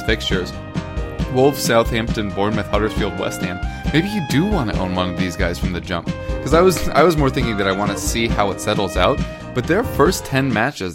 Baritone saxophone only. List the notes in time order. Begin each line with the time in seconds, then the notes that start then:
0.30 A#2
0.74 C3
0.96 A#2
1.19 C3
2.74 G2
2.97 G#2
3.85 A#2
4.30 C3
4.52 G#2
4.74 G#2
6.29 D#2
6.52 C3
7.41 F2
7.84 G2
8.06 A#2
8.29 C3
9.84 D#2
10.06 F2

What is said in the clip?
fixtures, Wolves, Southampton, Bournemouth, Huddersfield, West Ham. Maybe you do want to own one of these guys from the jump. Because I was, I was more thinking that I want to see how it settles out. But their first ten matches,